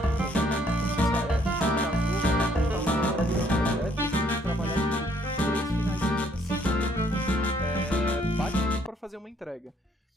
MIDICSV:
0, 0, Header, 1, 7, 480
1, 0, Start_track
1, 0, Tempo, 314961
1, 58, Time_signature, 4, 2, 24, 8
1, 13506, End_track
2, 0, Start_track
2, 0, Title_t, "Transistor combo organ"
2, 0, Program_c, 0, 18
2, 536, Note_on_c, 0, 58, 65
2, 545, Note_on_c, 0, 62, 62
2, 548, Note_on_c, 0, 67, 70
2, 872, Note_off_c, 0, 58, 0
2, 877, Note_off_c, 0, 62, 0
2, 878, Note_off_c, 0, 67, 0
2, 1489, Note_on_c, 0, 58, 72
2, 1493, Note_on_c, 0, 62, 66
2, 1504, Note_on_c, 0, 70, 77
2, 1828, Note_off_c, 0, 58, 0
2, 1830, Note_off_c, 0, 62, 0
2, 1836, Note_off_c, 0, 70, 0
2, 2453, Note_on_c, 0, 58, 68
2, 2462, Note_on_c, 0, 62, 56
2, 2464, Note_on_c, 0, 67, 81
2, 2790, Note_off_c, 0, 58, 0
2, 2794, Note_off_c, 0, 62, 0
2, 2795, Note_off_c, 0, 67, 0
2, 3399, Note_on_c, 0, 58, 76
2, 3406, Note_on_c, 0, 62, 64
2, 3412, Note_on_c, 0, 67, 90
2, 3742, Note_off_c, 0, 58, 0
2, 3746, Note_off_c, 0, 62, 0
2, 3749, Note_off_c, 0, 67, 0
2, 4368, Note_on_c, 0, 58, 66
2, 4374, Note_on_c, 0, 62, 58
2, 4380, Note_on_c, 0, 64, 74
2, 4707, Note_off_c, 0, 58, 0
2, 4709, Note_off_c, 0, 62, 0
2, 4712, Note_off_c, 0, 64, 0
2, 5319, Note_on_c, 0, 58, 75
2, 5324, Note_on_c, 0, 62, 72
2, 5331, Note_on_c, 0, 67, 79
2, 5662, Note_off_c, 0, 58, 0
2, 5664, Note_off_c, 0, 62, 0
2, 5668, Note_off_c, 0, 67, 0
2, 6280, Note_on_c, 0, 58, 59
2, 6286, Note_on_c, 0, 62, 57
2, 6295, Note_on_c, 0, 67, 62
2, 6623, Note_off_c, 0, 58, 0
2, 6625, Note_off_c, 0, 62, 0
2, 6630, Note_off_c, 0, 67, 0
2, 7243, Note_on_c, 0, 58, 56
2, 7251, Note_on_c, 0, 62, 57
2, 7256, Note_on_c, 0, 67, 72
2, 7584, Note_off_c, 0, 58, 0
2, 7588, Note_off_c, 0, 62, 0
2, 7591, Note_off_c, 0, 67, 0
2, 8198, Note_on_c, 0, 58, 65
2, 8202, Note_on_c, 0, 62, 64
2, 8209, Note_on_c, 0, 67, 72
2, 8542, Note_off_c, 0, 58, 0
2, 8544, Note_off_c, 0, 62, 0
2, 8548, Note_off_c, 0, 67, 0
2, 9156, Note_on_c, 0, 58, 71
2, 9164, Note_on_c, 0, 62, 69
2, 9171, Note_on_c, 0, 67, 76
2, 9501, Note_off_c, 0, 58, 0
2, 9505, Note_off_c, 0, 62, 0
2, 9509, Note_off_c, 0, 67, 0
2, 10126, Note_on_c, 0, 57, 66
2, 10135, Note_on_c, 0, 60, 62
2, 10140, Note_on_c, 0, 65, 78
2, 10467, Note_off_c, 0, 57, 0
2, 10471, Note_off_c, 0, 60, 0
2, 10473, Note_off_c, 0, 65, 0
2, 11083, Note_on_c, 0, 57, 59
2, 11091, Note_on_c, 0, 60, 56
2, 11095, Note_on_c, 0, 65, 66
2, 11425, Note_off_c, 0, 57, 0
2, 11429, Note_off_c, 0, 60, 0
2, 11431, Note_off_c, 0, 65, 0
2, 12047, Note_on_c, 0, 57, 65
2, 12053, Note_on_c, 0, 60, 52
2, 12061, Note_on_c, 0, 64, 69
2, 12387, Note_off_c, 0, 57, 0
2, 12390, Note_off_c, 0, 60, 0
2, 12394, Note_off_c, 0, 64, 0
2, 13007, Note_on_c, 0, 57, 75
2, 13013, Note_on_c, 0, 60, 71
2, 13018, Note_on_c, 0, 64, 78
2, 13347, Note_off_c, 0, 57, 0
2, 13350, Note_off_c, 0, 60, 0
2, 13353, Note_off_c, 0, 64, 0
2, 13506, End_track
3, 0, Start_track
3, 0, Title_t, "Saxophone section"
3, 0, Program_c, 1, 65
3, 6051, Note_on_c, 1, 62, 85
3, 6160, Note_off_c, 1, 62, 0
3, 6290, Note_on_c, 1, 60, 79
3, 6399, Note_off_c, 1, 60, 0
3, 6536, Note_on_c, 1, 58, 82
3, 6643, Note_off_c, 1, 58, 0
3, 6792, Note_on_c, 1, 55, 71
3, 6895, Note_off_c, 1, 55, 0
3, 7029, Note_on_c, 1, 55, 76
3, 7468, Note_off_c, 1, 55, 0
3, 7507, Note_on_c, 1, 58, 79
3, 7947, Note_off_c, 1, 58, 0
3, 7983, Note_on_c, 1, 60, 81
3, 8202, Note_off_c, 1, 60, 0
3, 8220, Note_on_c, 1, 62, 71
3, 9417, Note_off_c, 1, 62, 0
3, 9896, Note_on_c, 1, 62, 80
3, 10004, Note_off_c, 1, 62, 0
3, 10130, Note_on_c, 1, 60, 66
3, 10356, Note_off_c, 1, 60, 0
3, 10366, Note_on_c, 1, 58, 69
3, 10607, Note_on_c, 1, 57, 74
3, 10611, Note_off_c, 1, 58, 0
3, 10717, Note_off_c, 1, 57, 0
3, 10844, Note_on_c, 1, 60, 83
3, 11296, Note_off_c, 1, 60, 0
3, 11315, Note_on_c, 1, 60, 82
3, 11771, Note_off_c, 1, 60, 0
3, 11809, Note_on_c, 1, 60, 80
3, 11918, Note_off_c, 1, 60, 0
3, 12044, Note_on_c, 1, 65, 80
3, 13189, Note_off_c, 1, 65, 0
3, 13506, End_track
4, 0, Start_track
4, 0, Title_t, "Tenor saxophone"
4, 0, Program_c, 2, 66
4, 0, Note_on_c, 2, 58, 90
4, 268, Note_off_c, 2, 58, 0
4, 294, Note_on_c, 2, 60, 81
4, 403, Note_off_c, 2, 60, 0
4, 549, Note_on_c, 2, 62, 101
4, 1727, Note_on_c, 2, 58, 85
4, 1750, Note_off_c, 2, 62, 0
4, 1960, Note_off_c, 2, 58, 0
4, 1970, Note_on_c, 2, 58, 92
4, 2079, Note_off_c, 2, 58, 0
4, 2225, Note_on_c, 2, 65, 98
4, 2449, Note_on_c, 2, 64, 101
4, 2472, Note_off_c, 2, 65, 0
4, 2687, Note_on_c, 2, 62, 112
4, 2710, Note_off_c, 2, 64, 0
4, 3885, Note_on_c, 2, 58, 99
4, 3908, Note_off_c, 2, 62, 0
4, 4104, Note_off_c, 2, 58, 0
4, 4113, Note_on_c, 2, 57, 84
4, 4226, Note_off_c, 2, 57, 0
4, 4366, Note_on_c, 2, 55, 71
4, 4816, Note_off_c, 2, 55, 0
4, 13506, End_track
5, 0, Start_track
5, 0, Title_t, "Fingered electric bass"
5, 0, Program_c, 3, 33
5, 54, Note_on_c, 3, 31, 87
5, 439, Note_off_c, 3, 31, 0
5, 529, Note_on_c, 3, 38, 85
5, 916, Note_off_c, 3, 38, 0
5, 1014, Note_on_c, 3, 34, 85
5, 1399, Note_off_c, 3, 34, 0
5, 1500, Note_on_c, 3, 34, 85
5, 1882, Note_off_c, 3, 34, 0
5, 1978, Note_on_c, 3, 31, 92
5, 2361, Note_off_c, 3, 31, 0
5, 2456, Note_on_c, 3, 38, 79
5, 2840, Note_off_c, 3, 38, 0
5, 2936, Note_on_c, 3, 34, 97
5, 3319, Note_off_c, 3, 34, 0
5, 3418, Note_on_c, 3, 34, 84
5, 3800, Note_off_c, 3, 34, 0
5, 3898, Note_on_c, 3, 31, 94
5, 4280, Note_off_c, 3, 31, 0
5, 4370, Note_on_c, 3, 38, 80
5, 4755, Note_off_c, 3, 38, 0
5, 4852, Note_on_c, 3, 34, 83
5, 5236, Note_off_c, 3, 34, 0
5, 5332, Note_on_c, 3, 34, 83
5, 5716, Note_off_c, 3, 34, 0
5, 5809, Note_on_c, 3, 31, 82
5, 6195, Note_off_c, 3, 31, 0
5, 6284, Note_on_c, 3, 38, 93
5, 6672, Note_off_c, 3, 38, 0
5, 6768, Note_on_c, 3, 34, 85
5, 7154, Note_off_c, 3, 34, 0
5, 7246, Note_on_c, 3, 38, 89
5, 7633, Note_off_c, 3, 38, 0
5, 7717, Note_on_c, 3, 31, 82
5, 8108, Note_off_c, 3, 31, 0
5, 8194, Note_on_c, 3, 38, 86
5, 8586, Note_off_c, 3, 38, 0
5, 8682, Note_on_c, 3, 34, 81
5, 9071, Note_off_c, 3, 34, 0
5, 9169, Note_on_c, 3, 38, 82
5, 9555, Note_off_c, 3, 38, 0
5, 9655, Note_on_c, 3, 29, 81
5, 10039, Note_off_c, 3, 29, 0
5, 10130, Note_on_c, 3, 36, 90
5, 10516, Note_off_c, 3, 36, 0
5, 10609, Note_on_c, 3, 33, 88
5, 10996, Note_off_c, 3, 33, 0
5, 11089, Note_on_c, 3, 36, 88
5, 11476, Note_off_c, 3, 36, 0
5, 11571, Note_on_c, 3, 29, 84
5, 11957, Note_off_c, 3, 29, 0
5, 12048, Note_on_c, 3, 36, 86
5, 12435, Note_off_c, 3, 36, 0
5, 12537, Note_on_c, 3, 33, 86
5, 12921, Note_off_c, 3, 33, 0
5, 13014, Note_on_c, 3, 36, 91
5, 13399, Note_off_c, 3, 36, 0
5, 13506, End_track
6, 0, Start_track
6, 0, Title_t, "Two-headed folk drums"
6, 56, Note_on_c, 9, 36, 83
6, 58, Note_on_c, 9, 37, 85
6, 209, Note_off_c, 9, 36, 0
6, 210, Note_off_c, 9, 37, 0
6, 540, Note_on_c, 9, 37, 81
6, 692, Note_off_c, 9, 37, 0
6, 779, Note_on_c, 9, 37, 81
6, 932, Note_off_c, 9, 37, 0
6, 1021, Note_on_c, 9, 37, 83
6, 1174, Note_off_c, 9, 37, 0
6, 1498, Note_on_c, 9, 36, 72
6, 1501, Note_on_c, 9, 37, 78
6, 1651, Note_off_c, 9, 36, 0
6, 1654, Note_off_c, 9, 37, 0
6, 1740, Note_on_c, 9, 37, 86
6, 1893, Note_off_c, 9, 37, 0
6, 1975, Note_on_c, 9, 37, 78
6, 1977, Note_on_c, 9, 36, 86
6, 2128, Note_off_c, 9, 37, 0
6, 2130, Note_off_c, 9, 36, 0
6, 2460, Note_on_c, 9, 37, 77
6, 2612, Note_off_c, 9, 37, 0
6, 2697, Note_on_c, 9, 37, 82
6, 2849, Note_off_c, 9, 37, 0
6, 2942, Note_on_c, 9, 37, 82
6, 3094, Note_off_c, 9, 37, 0
6, 3418, Note_on_c, 9, 36, 73
6, 3422, Note_on_c, 9, 37, 79
6, 3570, Note_off_c, 9, 36, 0
6, 3574, Note_off_c, 9, 37, 0
6, 3658, Note_on_c, 9, 37, 92
6, 3811, Note_off_c, 9, 37, 0
6, 3896, Note_on_c, 9, 36, 83
6, 3899, Note_on_c, 9, 37, 83
6, 4049, Note_off_c, 9, 36, 0
6, 4051, Note_off_c, 9, 37, 0
6, 4375, Note_on_c, 9, 37, 84
6, 4527, Note_off_c, 9, 37, 0
6, 4614, Note_on_c, 9, 37, 83
6, 4766, Note_off_c, 9, 37, 0
6, 4854, Note_on_c, 9, 37, 83
6, 5007, Note_off_c, 9, 37, 0
6, 5335, Note_on_c, 9, 36, 73
6, 5337, Note_on_c, 9, 37, 75
6, 5487, Note_off_c, 9, 36, 0
6, 5489, Note_off_c, 9, 37, 0
6, 5576, Note_on_c, 9, 37, 90
6, 5729, Note_off_c, 9, 37, 0
6, 13506, End_track
7, 0, Start_track
7, 0, Title_t, "Drums"
7, 48, Note_on_c, 9, 65, 68
7, 58, Note_on_c, 9, 63, 32
7, 64, Note_on_c, 9, 74, 61
7, 200, Note_off_c, 9, 65, 0
7, 210, Note_off_c, 9, 63, 0
7, 216, Note_off_c, 9, 74, 0
7, 291, Note_on_c, 9, 63, 72
7, 443, Note_off_c, 9, 63, 0
7, 531, Note_on_c, 9, 63, 88
7, 534, Note_on_c, 9, 73, 67
7, 536, Note_on_c, 9, 65, 59
7, 684, Note_off_c, 9, 63, 0
7, 687, Note_off_c, 9, 73, 0
7, 689, Note_off_c, 9, 65, 0
7, 778, Note_on_c, 9, 65, 62
7, 781, Note_on_c, 9, 73, 71
7, 931, Note_off_c, 9, 65, 0
7, 933, Note_off_c, 9, 73, 0
7, 1014, Note_on_c, 9, 63, 34
7, 1019, Note_on_c, 9, 74, 72
7, 1022, Note_on_c, 9, 65, 63
7, 1166, Note_off_c, 9, 63, 0
7, 1171, Note_off_c, 9, 74, 0
7, 1175, Note_off_c, 9, 65, 0
7, 1250, Note_on_c, 9, 63, 71
7, 1402, Note_off_c, 9, 63, 0
7, 1491, Note_on_c, 9, 63, 77
7, 1494, Note_on_c, 9, 73, 69
7, 1503, Note_on_c, 9, 65, 63
7, 1643, Note_off_c, 9, 63, 0
7, 1647, Note_off_c, 9, 73, 0
7, 1656, Note_off_c, 9, 65, 0
7, 1736, Note_on_c, 9, 65, 67
7, 1739, Note_on_c, 9, 73, 72
7, 1888, Note_off_c, 9, 65, 0
7, 1891, Note_off_c, 9, 73, 0
7, 1975, Note_on_c, 9, 63, 36
7, 1980, Note_on_c, 9, 65, 61
7, 1980, Note_on_c, 9, 74, 63
7, 2128, Note_off_c, 9, 63, 0
7, 2132, Note_off_c, 9, 74, 0
7, 2133, Note_off_c, 9, 65, 0
7, 2216, Note_on_c, 9, 63, 65
7, 2368, Note_off_c, 9, 63, 0
7, 2452, Note_on_c, 9, 63, 85
7, 2454, Note_on_c, 9, 65, 60
7, 2459, Note_on_c, 9, 73, 72
7, 2605, Note_off_c, 9, 63, 0
7, 2606, Note_off_c, 9, 65, 0
7, 2612, Note_off_c, 9, 73, 0
7, 2699, Note_on_c, 9, 65, 64
7, 2704, Note_on_c, 9, 73, 71
7, 2852, Note_off_c, 9, 65, 0
7, 2856, Note_off_c, 9, 73, 0
7, 2932, Note_on_c, 9, 63, 35
7, 2939, Note_on_c, 9, 65, 59
7, 2941, Note_on_c, 9, 74, 72
7, 3084, Note_off_c, 9, 63, 0
7, 3091, Note_off_c, 9, 65, 0
7, 3094, Note_off_c, 9, 74, 0
7, 3408, Note_on_c, 9, 63, 73
7, 3417, Note_on_c, 9, 65, 72
7, 3417, Note_on_c, 9, 66, 69
7, 3422, Note_on_c, 9, 73, 70
7, 3561, Note_off_c, 9, 63, 0
7, 3569, Note_off_c, 9, 65, 0
7, 3569, Note_off_c, 9, 66, 0
7, 3574, Note_off_c, 9, 73, 0
7, 3654, Note_on_c, 9, 73, 66
7, 3657, Note_on_c, 9, 65, 62
7, 3807, Note_off_c, 9, 73, 0
7, 3810, Note_off_c, 9, 65, 0
7, 3890, Note_on_c, 9, 63, 34
7, 3895, Note_on_c, 9, 65, 70
7, 3895, Note_on_c, 9, 74, 61
7, 4042, Note_off_c, 9, 63, 0
7, 4047, Note_off_c, 9, 74, 0
7, 4048, Note_off_c, 9, 65, 0
7, 4212, Note_on_c, 9, 65, 84
7, 4364, Note_off_c, 9, 65, 0
7, 4368, Note_on_c, 9, 63, 82
7, 4374, Note_on_c, 9, 65, 74
7, 4374, Note_on_c, 9, 73, 73
7, 4520, Note_off_c, 9, 63, 0
7, 4526, Note_off_c, 9, 73, 0
7, 4527, Note_off_c, 9, 65, 0
7, 4535, Note_on_c, 9, 66, 82
7, 4611, Note_on_c, 9, 63, 89
7, 4614, Note_on_c, 9, 73, 73
7, 4687, Note_off_c, 9, 66, 0
7, 4694, Note_on_c, 9, 66, 91
7, 4764, Note_off_c, 9, 63, 0
7, 4767, Note_off_c, 9, 73, 0
7, 4846, Note_off_c, 9, 66, 0
7, 4851, Note_on_c, 9, 63, 69
7, 4852, Note_on_c, 9, 74, 69
7, 5003, Note_off_c, 9, 63, 0
7, 5004, Note_off_c, 9, 74, 0
7, 5014, Note_on_c, 9, 66, 70
7, 5098, Note_on_c, 9, 64, 97
7, 5167, Note_off_c, 9, 66, 0
7, 5168, Note_on_c, 9, 66, 89
7, 5250, Note_off_c, 9, 64, 0
7, 5320, Note_off_c, 9, 66, 0
7, 5323, Note_on_c, 9, 73, 63
7, 5331, Note_on_c, 9, 64, 94
7, 5475, Note_off_c, 9, 73, 0
7, 5483, Note_off_c, 9, 64, 0
7, 5566, Note_on_c, 9, 73, 71
7, 5578, Note_on_c, 9, 64, 81
7, 5651, Note_on_c, 9, 66, 76
7, 5718, Note_off_c, 9, 73, 0
7, 5731, Note_off_c, 9, 64, 0
7, 5803, Note_off_c, 9, 66, 0
7, 5816, Note_on_c, 9, 74, 58
7, 5818, Note_on_c, 9, 63, 33
7, 5968, Note_off_c, 9, 74, 0
7, 5971, Note_off_c, 9, 63, 0
7, 6292, Note_on_c, 9, 63, 70
7, 6298, Note_on_c, 9, 73, 64
7, 6445, Note_off_c, 9, 63, 0
7, 6450, Note_off_c, 9, 73, 0
7, 6536, Note_on_c, 9, 73, 62
7, 6688, Note_off_c, 9, 73, 0
7, 6768, Note_on_c, 9, 63, 31
7, 6776, Note_on_c, 9, 74, 62
7, 6921, Note_off_c, 9, 63, 0
7, 6928, Note_off_c, 9, 74, 0
7, 7005, Note_on_c, 9, 63, 66
7, 7157, Note_off_c, 9, 63, 0
7, 7252, Note_on_c, 9, 63, 78
7, 7259, Note_on_c, 9, 73, 59
7, 7405, Note_off_c, 9, 63, 0
7, 7411, Note_off_c, 9, 73, 0
7, 7487, Note_on_c, 9, 73, 63
7, 7639, Note_off_c, 9, 73, 0
7, 7733, Note_on_c, 9, 63, 27
7, 7736, Note_on_c, 9, 74, 49
7, 7885, Note_off_c, 9, 63, 0
7, 7889, Note_off_c, 9, 74, 0
7, 8213, Note_on_c, 9, 63, 74
7, 8214, Note_on_c, 9, 73, 64
7, 8365, Note_off_c, 9, 63, 0
7, 8366, Note_off_c, 9, 73, 0
7, 8456, Note_on_c, 9, 73, 64
7, 8608, Note_off_c, 9, 73, 0
7, 8694, Note_on_c, 9, 74, 67
7, 8701, Note_on_c, 9, 63, 31
7, 8846, Note_off_c, 9, 74, 0
7, 8853, Note_off_c, 9, 63, 0
7, 8929, Note_on_c, 9, 63, 66
7, 9082, Note_off_c, 9, 63, 0
7, 9171, Note_on_c, 9, 73, 60
7, 9174, Note_on_c, 9, 63, 75
7, 9324, Note_off_c, 9, 73, 0
7, 9326, Note_off_c, 9, 63, 0
7, 9411, Note_on_c, 9, 73, 61
7, 9563, Note_off_c, 9, 73, 0
7, 9655, Note_on_c, 9, 74, 56
7, 9659, Note_on_c, 9, 63, 29
7, 9807, Note_off_c, 9, 74, 0
7, 9812, Note_off_c, 9, 63, 0
7, 9899, Note_on_c, 9, 63, 59
7, 10051, Note_off_c, 9, 63, 0
7, 10132, Note_on_c, 9, 73, 63
7, 10143, Note_on_c, 9, 63, 82
7, 10285, Note_off_c, 9, 73, 0
7, 10296, Note_off_c, 9, 63, 0
7, 10373, Note_on_c, 9, 73, 59
7, 10525, Note_off_c, 9, 73, 0
7, 10622, Note_on_c, 9, 74, 62
7, 10627, Note_on_c, 9, 63, 28
7, 10775, Note_off_c, 9, 74, 0
7, 10780, Note_off_c, 9, 63, 0
7, 10861, Note_on_c, 9, 63, 70
7, 11014, Note_off_c, 9, 63, 0
7, 11092, Note_on_c, 9, 73, 56
7, 11099, Note_on_c, 9, 63, 72
7, 11244, Note_off_c, 9, 73, 0
7, 11252, Note_off_c, 9, 63, 0
7, 11335, Note_on_c, 9, 73, 66
7, 11487, Note_off_c, 9, 73, 0
7, 11574, Note_on_c, 9, 74, 53
7, 11586, Note_on_c, 9, 63, 30
7, 11727, Note_off_c, 9, 74, 0
7, 11739, Note_off_c, 9, 63, 0
7, 11817, Note_on_c, 9, 63, 59
7, 11969, Note_off_c, 9, 63, 0
7, 12061, Note_on_c, 9, 63, 72
7, 12063, Note_on_c, 9, 73, 63
7, 12214, Note_off_c, 9, 63, 0
7, 12215, Note_off_c, 9, 73, 0
7, 12304, Note_on_c, 9, 73, 62
7, 12456, Note_off_c, 9, 73, 0
7, 12537, Note_on_c, 9, 63, 31
7, 12541, Note_on_c, 9, 74, 63
7, 12690, Note_off_c, 9, 63, 0
7, 12693, Note_off_c, 9, 74, 0
7, 12774, Note_on_c, 9, 63, 64
7, 12927, Note_off_c, 9, 63, 0
7, 13016, Note_on_c, 9, 63, 75
7, 13021, Note_on_c, 9, 73, 61
7, 13168, Note_off_c, 9, 63, 0
7, 13173, Note_off_c, 9, 73, 0
7, 13265, Note_on_c, 9, 73, 60
7, 13417, Note_off_c, 9, 73, 0
7, 13506, End_track
0, 0, End_of_file